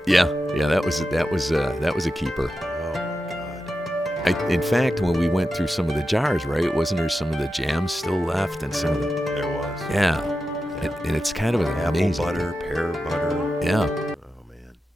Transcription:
Already playing: G4 A4 C5
0.08 D3 D5
0.49 D5
0.83 C5
1.00 C5
1.19 A4
1.55 G4
1.90 A4
2.26 C5
2.41 D6
2.48 A5 C6
2.52 F5 G5
2.61 D5
2.94 F3 F5
3.30 F5
3.68 D5
3.86 D5
4.06 C5
4.16 F3 G3
4.23 A3 C4
4.28 D4 F4
4.35 G4
4.39 A2 A4
4.76 C5
5.14 D5
5.51 F5
5.90 G5
6.25 C5
6.62 D5
6.97 F5
7.33 G5
7.70 G4
8.03 A4
8.38 C5
8.71 D3 D5
8.79 D5
8.87 D5
8.94 D5
9.02 D5
9.10 D5
9.17 D5
9.26 C5
9.43 A4
9.62 F4
9.81 G4
10.15 D4
10.24 D4
10.29 D4
10.41 D4
10.47 D4
10.55 D4
10.61 D4
10.70 D4
10.78 D4
10.84 D4
10.91 D4
11.00 D4
11.07 D4
11.15 D4
11.50 G3 A3
11.57 C4 D4
11.64 G3 F4 G4
12.22 A4
12.40 A4
12.75 G4
12.94 F4
13.10 D3 D4
13.30 D4
13.81 G4
13.87 G4
13.97 G4
14.01 G4
14.08 G4

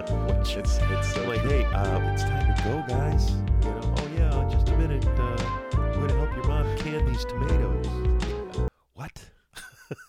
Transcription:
Already playing: F3 G3 A#3 D4 F4 G4 A4 D#5
0.07 A1 G3 A#3 D4 F4, closed hi-hat
0.11 A4 D5
0.29 G2, kick, closed hi-hat
0.45 closed hi-hat
0.65 muted fingered electric bass stroke, kick
0.80 G1 D5, closed hi-hat
1.14 finger snap, snare, closed hi-hat
1.36 A1
1.50 kick, closed hi-hat
1.72 F#1 G5
1.84 G1 G3 A#3 D4 F4, closed hi-hat
1.88 G4
1.95 A4
2.20 closed hi-hat
2.40 kick, closed hi-hat
2.56 finger snap, snare, closed hi-hat
2.89 G1 G3 A#3 D4, closed hi-hat
2.94 F4 G4
3.02 A4
3.12 G2, kick
3.28 G2, closed hi-hat
3.48 G1, kick
3.60 G3 A#3 D4, closed hi-hat
3.64 F4 A4
3.82 A#1, closed hi-hat
3.97 finger snap, snare, closed hi-hat
4.17 A1, kick
4.31 F1 G3 A#3 D4 F4, closed hi-hat
4.36 A4
4.52 F#1, kick, closed hi-hat
4.66 G1 G3 A#3 D4, kick, closed hi-hat
4.71 E4 A4
5.02 kick, closed hi-hat
5.06 C5
5.38 finger snap, snare, closed hi-hat
5.71 A1 G3 A#3 D4, kick, closed hi-hat
5.76 E4 A4 D5
5.93 G2 G3 A#3 D4 E4, closed hi-hat
5.97 A4
6.09 A#4, kick, closed hi-hat
6.31 C5, muted fingered electric bass stroke
6.43 G1 G3 A#3 D4 E4 A4, kick, closed hi-hat
6.48 A5
6.78 A#4, finger snap, muted fingered electric bass stroke, snare, closed hi-hat
6.99 A1, kick
7.14 B4, closed hi-hat
7.37 A#1
7.48 B1 A3 C4 D4 F#4, kick, closed hi-hat
7.53 B4
7.57 D#4
7.72 A4
7.84 F#4, closed hi-hat
8.05 kick
8.20 G#4, finger snap, snare, closed hi-hat
8.43 F#4
8.54 A3 C4 D#4 A4, closed hi-hat
8.58 B1 F#4 B4

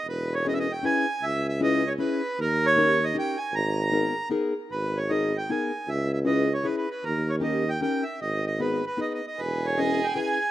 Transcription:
0.07 E1 B4
0.34 C#5
0.45 C#4 E4 G#4 B4 D#5
0.54 E5
0.59 D#5
0.72 G5
0.83 C#4 E4 G#4 B4 G#5
1.23 C#2 E5
1.49 E5
1.60 C#4 E4 G#4 B4 D#5
1.87 C#5
1.98 C#4 E4 G#4 B4
2.39 D#2 A#4
2.66 C#5
2.76 C#4 D#4 G4 A#4
3.04 D#5
3.14 C#4 D#4 G4 A#4
3.19 G5
3.38 G#5
3.53 G#1 A#5
3.91 B3 D#4 G#4 A#4
4.30 B3 D#4 G#4 A#4
4.72 G#1 B4
4.97 C#5
5.09 B3 D#4 G#4 A#4 D#5
5.37 G5
5.49 B3 D#4 G#4 A#4 G#5
5.88 C#2 E5
6.13 E5
6.25 C#4 E4 G#4 B4 D#5
6.54 C#5
6.63 C#4 E4 G#4 B4
6.77 B4
6.91 B4
7.04 D#2 A#4
7.30 C#5
7.40 C#4 D#4 G4 A#4 D#5
7.69 G5
7.81 C#4 D#4 G4 A#4 G5
8.03 E5
8.21 G#1 D#5
8.47 D#5
8.60 B3 D#4 G#4 B4
8.87 B4
8.97 B3 D#4 G#4 B4 D#5
9.14 D#5
9.27 D#5
9.39 E1 G#4 B4
9.66 C#5
9.78 C#4 E4 G#4 B4 D#5
10.04 G5
10.14 C#4 E4 G#4 B4 G#5

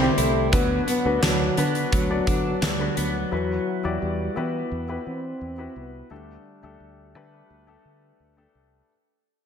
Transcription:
Already playing: E3 C4 E4 G4 A4
0.00 G3 C4 E4 G4
0.18 C2 A3 E4, closed hi-hat
0.52 D2 D3 F#3 B3 D4 F#4 B4, kick, closed hi-hat
0.87 B3, closed hi-hat
1.05 D2 B3 D4 F#4 B4
1.22 D2 F#3 D4, snare, closed hi-hat
1.57 D3 B3 D4 F#4 B4, closed hi-hat
1.75 closed hi-hat
1.92 D2 F#3, kick, closed hi-hat
2.10 B3 D4 F#4 D5
2.27 D3 D4, kick, closed hi-hat
2.62 D2 F#3 G3, snare, closed hi-hat
2.79 B3 D4 F#4 B4
2.97 D2 F#3 B3, closed hi-hat
3.31 E2 E3 E4 F#4 B4
3.84 E2 E4 F#4 G4 D5
4.01 E2 G3
4.36 E3 B3 E4 F#4 G4 B4
4.72 E2
4.88 E4 F#4 G4 B4
5.06 E3 C4
5.41 E2
5.58 E4 F#4 G4 B4
5.76 C2 B3
6.10 D2 D3 G3 A3 D4 G4 A4
6.63 D2 A3 D4 G4 A4
6.80 D2
7.15 D3 A3 D4 G4 B4
7.50 D2
7.67 A3 D4 G4 A4
7.85 D3
8.20 D2
8.37 A3 D4 G4 A4
8.55 C2

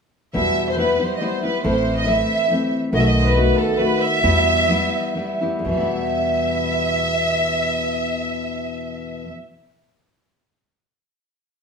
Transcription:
0.33 E2 B2 E3 G3 B3 E4 E5
0.70 C5
0.77 E3 G3 B3 E4 B4
0.99 E3 G3 B3 E4 C5
1.17 E3 G3 D#5
1.21 B3 E4 C5
1.43 E3 G3 B3 E4 B4
1.64 A1 A2 E3 A3 C4 E4 C5
1.99 D#5
2.06 E3 A3 C4 E4 E5
2.50 E3 A3 C4 E4
2.92 B1 B2 D#3 A3 B3 F#4 D#5
3.00 E5
3.08 D#5
3.19 C5
3.24 B4
3.36 D#3 A3 B3 F#4
3.58 A4
3.78 D#3 A3 B3 F#4 B4
4.00 E5
4.23 E2 B2 E3 G3 B3 E4
4.69 E3 G3 B3 E4
5.16 E3 G3 B3 E4
5.41 E3 G3 B3 E4
5.59 E2
5.65 E2 B2 E5
5.69 E3
5.73 G3 B3
5.80 E4

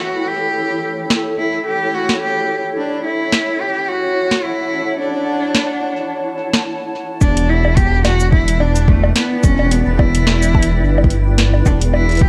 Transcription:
Already playing: E4 A4 B4 C#5 G5
0.00 F#4
0.27 G4
1.10 snare
1.38 E4
1.66 G4
1.94 F#4
2.09 snare
2.21 G4
2.77 D4
3.05 E4
3.32 snare
3.45 F#5
3.61 G4
3.88 F#4
4.15 A5
4.31 snare
4.44 E4
4.99 D4
5.55 snare
6.53 snare
7.21 E1 D4 E4, kick, cabasa
7.37 closed hi-hat
7.49 E4 D5
7.65 B4, high bongo
7.77 G4, kick, closed hi-hat
7.88 G5
8.05 F#4, snare, closed hi-hat, high bongo
8.20 cabasa
8.32 E4, kick
8.48 closed hi-hat
8.60 D4, high bongo
8.76 closed hi-hat, cabasa
8.88 A3, kick
9.04 high bongo
9.16 B3, snare, closed hi-hat
9.44 E1 C#4, kick, closed hi-hat, cabasa
9.59 high bongo
9.71 B3, closed hi-hat
9.87 E1
9.99 E4, kick, high bongo
10.15 closed hi-hat
10.27 snare
10.43 closed hi-hat, cabasa
10.55 kick, high bongo
10.63 closed hi-hat
10.82 G1
10.98 high bongo
11.04 kick
11.10 closed hi-hat
11.38 snare, closed hi-hat
11.54 high bongo
11.66 E1 D4, kick, cabasa
11.81 closed hi-hat
11.94 E4, high bongo
12.09 closed hi-hat
12.11 closed hi-hat
12.15 closed hi-hat
12.17 closed hi-hat
12.19 G4, kick, closed hi-hat

